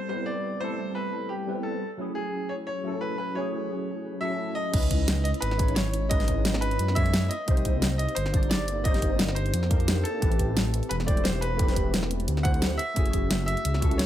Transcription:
Already playing: tine electric piano G3 B3 C4 E4 A4
0.08 tine electric piano G3 B3 C4 E4, grand piano C5
0.12 tine electric piano B4
0.26 grand piano D5
0.60 tine electric piano G3 A3 C4 E4, grand piano C5
0.64 tine electric piano A4
0.95 grand piano B4
1.29 grand piano G4
1.47 tine electric piano G3 B3 C4 E4 B4
1.63 grand piano A4
1.97 tine electric piano F#3 A3 C#4 E4
2.01 tine electric piano G#4
2.15 grand piano G#4
2.49 grand piano C#5
2.67 grand piano C#5
2.83 tine electric piano F#3 A3 C#4 E4 A4
3.01 grand piano B4
3.18 grand piano B4
3.34 tine electric piano F#3 A3 C#4 E4, grand piano C#5
3.38 tine electric piano G#4
4.20 tine electric piano F#3 A3 C#4 E4, grand piano E5
4.24 tine electric piano A4
4.55 grand piano D#5
4.71 detuned saw bass C#2, tine electric piano G#3 C#4 D#4 E4, kick, closed hi-hat, crash
4.76 tine electric piano B4
4.83 closed hi-hat
4.91 kick, closed hi-hat
5.08 snare, closed hi-hat
5.24 grand piano D#5, closed hi-hat
5.34 closed hi-hat
5.40 detuned saw bass G#1, grand piano B4, closed hi-hat
5.51 snare
5.57 tine electric piano G#3 C#4 D#4 E4, kick, closed hi-hat
5.61 tine electric piano C#5
5.68 closed hi-hat
5.75 grand piano C#5, snare, closed hi-hat
5.94 closed hi-hat
6.09 tine electric piano G#3 C#4 D#4 E4, grand piano D#5, kick, closed hi-hat
6.13 tine electric piano B4
6.20 snare, closed hi-hat
6.28 kick, closed hi-hat
6.45 snare, closed hi-hat
6.54 snare
6.61 grand piano B4, closed hi-hat
6.71 closed hi-hat
6.79 detuned saw bass F#2, closed hi-hat
6.88 snare
6.95 tine electric piano G#3 B3 C#4 E4 C#5, grand piano E5, kick, closed hi-hat
7.06 closed hi-hat
7.14 snare, closed hi-hat
7.29 grand piano D#5, closed hi-hat
7.46 detuned saw bass C2, tine electric piano A#3 C4 D#4 G4, kick, closed hi-hat
7.50 tine electric piano C5
7.57 closed hi-hat
7.65 kick, closed hi-hat
7.82 snare, closed hi-hat
7.98 grand piano D#5, closed hi-hat
8.09 closed hi-hat
8.15 detuned saw bass G1, grand piano C5, closed hi-hat
8.26 snare
8.32 tine electric piano A#3 D4 D#4 G4, kick, closed hi-hat
8.36 tine electric piano D5
8.43 closed hi-hat
8.49 grand piano D5, snare, closed hi-hat
8.68 closed hi-hat
8.83 tine electric piano A#3 C4 D#4 G4, grand piano D#5, kick, closed hi-hat
8.87 tine electric piano C5
8.94 snare, closed hi-hat
9.02 kick, closed hi-hat
9.19 snare, closed hi-hat
9.28 snare
9.35 grand piano C5, closed hi-hat
9.46 closed hi-hat
9.53 detuned saw bass F2, closed hi-hat
9.63 snare
9.69 tine electric piano A#3 D4 D#4 G4 A#4, kick, closed hi-hat
9.80 closed hi-hat
9.88 snare, closed hi-hat
10.04 grand piano A4, closed hi-hat
10.20 detuned saw bass A1, tine electric piano A3 C4 E4 G4, kick, closed hi-hat
10.24 tine electric piano B4
10.32 closed hi-hat
10.39 kick, closed hi-hat
10.57 snare, closed hi-hat
10.74 closed hi-hat
10.83 closed hi-hat
10.89 detuned saw bass E1, grand piano B4, closed hi-hat
11.00 snare
11.05 tine electric piano A3 C4 E4 G4, grand piano D5, kick, closed hi-hat
11.09 tine electric piano C5
11.17 closed hi-hat
11.24 grand piano C5, snare, closed hi-hat
11.41 grand piano B4, closed hi-hat
11.57 tine electric piano A3 C4 E4 G4, kick, closed hi-hat
11.61 tine electric piano B4
11.68 snare, closed hi-hat
11.76 kick, closed hi-hat
11.94 snare, closed hi-hat
12.03 snare
12.11 closed hi-hat
12.20 closed hi-hat
12.28 detuned saw bass D2, closed hi-hat
12.37 snare
12.43 tine electric piano A3 C4 E4 G4 C5, grand piano F#5, kick, closed hi-hat
12.54 closed hi-hat
12.62 snare, closed hi-hat
12.78 grand piano E5, closed hi-hat
12.94 detuned saw bass F#1, tine electric piano A3 C#4 E4 F#4, kick, closed hi-hat
12.98 tine electric piano G#4
13.06 closed hi-hat
13.13 kick, closed hi-hat
13.31 snare, closed hi-hat
13.46 grand piano E5, closed hi-hat
13.57 closed hi-hat
13.65 detuned saw bass C#2, closed hi-hat
13.74 snare
13.80 tine electric piano A3 C#4 E4 F#4, kick, closed hi-hat
13.84 tine electric piano A4
13.91 closed hi-hat
13.98 grand piano C#5, snare, closed hi-hat

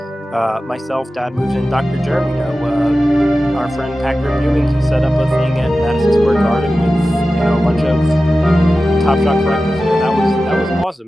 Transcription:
Already playing: harp G2 D3 D4, bassoon G3, oboe B4, flute D5
0.20 clarinet D4, harp G4
0.60 harp D4, clarinet D#4
0.99 harp B3, clarinet F4
1.19 harp C3
1.23 harp C4
1.28 harp D#4
1.33 double bass section C2, viola section C4, harp G4, violin section D#5 G5, flute G5
1.37 timpani C3, cello section G3, viola section G4, french horn section G4
1.74 cello section F3, french horn section F4, violin section F5, flute F5
2.10 cello section D#3, bassoon G3, french horn section D#4, clarinet C5, flute D#5, oboe D#5, violin section D#5
2.29 harp B2
2.33 harp D4
2.38 harp F4
2.42 viola section D4, harp G4, flute D5
2.46 double bass section B1, cello section D3, french horn section D4, violin section D5 F5
3.20 bassoon G3, clarinet D5, oboe F5
3.36 harp C3
3.40 harp C4
3.44 harp D#4
3.49 harp G4, flute C5
3.53 double bass section C2, cello section C3, french horn section C4, viola section C4, violin section C5
4.22 cello section D3, bassoon G3, french horn section D4, clarinet C5, flute D5, violin section D5, oboe D#5
4.58 cello section D#3, french horn section D#4, violin section D#5, flute D#5
5.29 bassoon G3, clarinet C5, oboe D#5
5.46 harp D#3
5.51 harp A#3
5.55 harp D#4
5.59 harp G4
5.64 double bass section D#2, cello section A#3, viola section A#3 G4, french horn section A#4, flute A#5, violin section A#5
5.98 cello section G#3, flute G#5, violin section G#5
6.02 french horn section G#4
6.35 cello section G3, bassoon G3, french horn section G4, clarinet A#4, oboe D#5, violin section G5, flute G5
6.51 harp D3
6.56 harp A#3
6.61 harp F4
6.65 harp G#4, flute F5, violin section F5
6.69 double bass section D2, cello section F3, french horn section F4, viola section G#4, violin section F5
7.40 bassoon G#3, clarinet A#4, oboe F5
7.55 harp D#3
7.59 harp A#3
7.64 harp D#4
7.69 harp G4, violin section D#5
7.73 double bass section D#2, cello section D#3, french horn section D#4, viola section G4, violin section D#5, flute D#5
8.43 cello section F3, bassoon G3, french horn section F4, clarinet A#4, oboe D#5, flute F5, violin section F5
8.77 cello section G3, french horn section G4, flute G5, violin section G5
9.46 bassoon G3, clarinet A#4, oboe D#5
9.64 harp E3
9.68 harp G3
9.73 harp C4
9.77 double bass section E2, harp G4, french horn section A4, violin section A5
9.82 cello section A3, viola section C4, violin section C5, flute A5
10.16 cello section G3, french horn section G4, violin section G5, flute G5
10.50 cello section F3, bassoon G3, french horn section F4, clarinet C5, violin section F5, flute F5, oboe G5

